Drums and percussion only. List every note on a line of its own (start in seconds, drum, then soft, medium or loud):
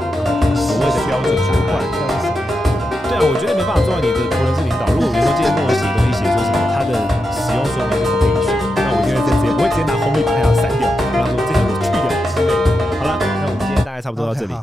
0.01 pandeiro soft
0.01 shaker soft
0.13 pandeiro medium
0.13 tamborim medium
0.26 pandeiro medium
0.26 tamborim medium
0.26 shaker medium
0.26 surdo soft
0.42 pandeiro medium
0.42 tamborim medium
0.42 shaker medium
0.42 surdo loud
0.57 pandeiro soft
0.57 shaker soft
0.69 pandeiro medium
0.81 pandeiro medium
0.81 tamborim medium
0.81 shaker medium
0.81 surdo soft
0.97 pandeiro medium
0.97 shaker medium
0.97 surdo medium
1.12 pandeiro soft
1.12 tamborim medium
1.12 shaker soft
1.24 pandeiro medium
1.24 tamborim medium
1.37 pandeiro medium
1.37 shaker medium
1.37 surdo soft
1.53 pandeiro medium
1.53 shaker medium
1.53 surdo loud
1.68 pandeiro soft
1.68 tamborim medium
1.68 shaker soft
1.80 pandeiro medium
1.80 shaker medium
1.93 pandeiro medium
1.93 shaker medium
1.93 surdo soft
2.09 pandeiro medium
2.09 tamborim medium
2.09 shaker medium
2.09 surdo medium
2.24 pandeiro soft
2.24 shaker soft
2.36 pandeiro medium
2.36 tamborim medium
2.36 shaker medium
2.49 pandeiro medium
2.49 tamborim medium
2.49 shaker medium
2.49 surdo soft
2.65 pandeiro medium
2.65 tamborim medium
2.65 shaker medium
2.65 surdo loud
2.80 pandeiro soft
2.80 shaker soft
2.91 pandeiro medium
3.04 pandeiro medium
3.04 tamborim medium
3.04 shaker medium
3.04 surdo soft
3.20 pandeiro medium
3.20 shaker medium
3.20 surdo medium
3.35 pandeiro soft
3.35 tamborim medium
3.35 shaker soft
3.47 pandeiro medium
3.47 tamborim medium
3.47 shaker medium
3.60 pandeiro medium
3.60 shaker medium
3.60 surdo soft
3.76 pandeiro medium
3.76 shaker medium
3.76 surdo loud
3.91 pandeiro soft
3.91 tamborim medium
3.91 shaker soft
4.03 pandeiro medium
4.15 pandeiro medium
4.15 shaker medium
4.15 surdo soft
4.32 pandeiro medium
4.32 tamborim medium
4.32 shaker medium
4.32 surdo medium
4.46 pandeiro soft
4.46 shaker soft
4.58 pandeiro medium
4.58 tamborim medium
4.58 surdo soft
4.71 pandeiro medium
4.71 tamborim medium
4.71 shaker medium
4.71 surdo soft
4.87 pandeiro medium
4.87 tamborim medium
4.87 shaker medium
4.87 surdo loud
5.02 pandeiro soft
5.02 shaker soft
5.14 pandeiro medium
5.26 pandeiro medium
5.26 tamborim medium
5.26 shaker medium
5.26 surdo soft
5.42 pandeiro medium
5.42 shaker medium
5.42 surdo medium
5.57 pandeiro soft
5.57 tamborim medium
5.57 shaker soft
5.69 pandeiro medium
5.69 tamborim medium
5.82 pandeiro medium
5.82 shaker medium
5.82 surdo soft
5.98 pandeiro medium
5.98 shaker medium
5.98 surdo loud
6.13 pandeiro soft
6.13 tamborim medium
6.13 shaker soft
6.25 pandeiro medium
6.25 shaker medium
6.38 pandeiro medium
6.38 shaker medium
6.38 surdo soft
6.54 pandeiro loud
6.54 tamborim medium
6.54 shaker medium
6.54 surdo medium
6.68 pandeiro soft
6.68 shaker soft
6.81 pandeiro medium
6.81 tamborim medium
6.81 surdo soft
6.93 pandeiro medium
6.93 tamborim medium
6.93 shaker medium
6.93 surdo soft
7.09 pandeiro medium
7.09 tamborim medium
7.09 shaker medium
7.09 surdo medium
7.24 pandeiro soft
7.24 shaker soft
7.36 pandeiro medium
7.36 shaker medium
7.49 pandeiro medium
7.49 tamborim medium
7.49 shaker medium
7.49 surdo soft
7.65 pandeiro medium
7.65 shaker medium
7.65 surdo medium
7.80 pandeiro soft
7.80 tamborim medium
7.80 shaker soft
7.92 pandeiro medium
7.92 tamborim loud
7.92 shaker medium
8.05 pandeiro medium
8.05 shaker medium
8.05 surdo soft
8.21 pandeiro medium
8.21 shaker medium
8.21 surdo loud
8.36 pandeiro soft
8.36 tamborim medium
8.36 shaker soft
8.48 pandeiro medium
8.48 shaker medium
8.61 pandeiro medium
8.61 shaker medium
8.61 surdo soft
8.77 pandeiro medium
8.77 tamborim medium
8.77 shaker medium
8.77 surdo medium
8.91 pandeiro soft
8.91 shaker soft
9.03 pandeiro medium
9.03 tamborim medium
9.03 shaker medium
9.16 pandeiro medium
9.16 tamborim medium
9.16 shaker medium
9.16 surdo soft
9.32 pandeiro medium
9.32 tamborim medium
9.32 shaker medium
9.32 surdo loud
9.47 pandeiro soft
9.47 shaker soft
9.59 pandeiro medium
9.59 shaker medium
9.72 pandeiro medium
9.72 tamborim medium
9.72 shaker medium
9.72 surdo soft
9.88 pandeiro medium
9.88 shaker medium
9.88 surdo medium
10.02 pandeiro soft
10.02 tamborim medium
10.02 shaker soft
10.14 pandeiro medium
10.14 tamborim medium
10.27 pandeiro medium
10.27 shaker medium
10.27 surdo soft
10.43 pandeiro medium
10.43 shaker medium
10.43 surdo loud
10.58 pandeiro soft
10.58 tamborim medium
10.58 shaker soft
10.70 pandeiro medium
10.70 shaker medium
10.83 pandeiro medium
10.83 shaker medium
10.83 surdo soft
10.99 pandeiro medium
10.99 tamborim medium
10.99 shaker medium
10.99 surdo medium
11.13 pandeiro soft
11.13 shaker soft
11.25 pandeiro medium
11.25 tamborim medium
11.38 pandeiro medium
11.38 tamborim medium
11.38 shaker medium
11.38 surdo soft
11.54 pandeiro medium
11.54 tamborim medium
11.54 shaker medium
11.54 surdo loud
11.69 pandeiro soft
11.69 shaker soft
11.81 pandeiro medium
11.94 pandeiro medium
11.94 tamborim medium
11.94 shaker medium
11.94 surdo soft
12.10 pandeiro medium
12.10 shaker medium
12.10 surdo medium
12.25 pandeiro soft
12.25 tamborim medium
12.25 shaker soft
12.37 pandeiro medium
12.37 tamborim loud
12.37 shaker medium
12.49 pandeiro medium
12.49 shaker medium
12.49 surdo soft
12.65 pandeiro medium
12.65 shaker medium
12.65 surdo loud
12.80 pandeiro soft
12.80 tamborim medium
12.80 shaker soft
12.92 pandeiro medium
13.05 pandeiro medium
13.05 shaker medium
13.05 surdo soft
13.21 pandeiro medium
13.21 tamborim medium
13.21 shaker medium
13.21 surdo medium
13.36 pandeiro soft
13.36 shaker soft
13.48 pandeiro medium
13.48 tamborim medium
13.48 surdo soft
13.60 pandeiro medium
13.60 tamborim medium
13.60 shaker medium
13.60 surdo soft
13.76 pandeiro medium
13.76 tamborim medium
13.76 shaker medium
13.76 surdo loud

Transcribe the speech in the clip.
啊，我觉得所谓的标准主管要是什么样子？对对啊，我觉得没办法做到你的仆人是领导。如果员工今天跟我写东西，写说什么他的使用说明是不可以凶，那我一定会再直接，我会直接拿红笔把那条删掉，跟他说这条给我去掉之类的。好了，那我们今天大概差不多到这里。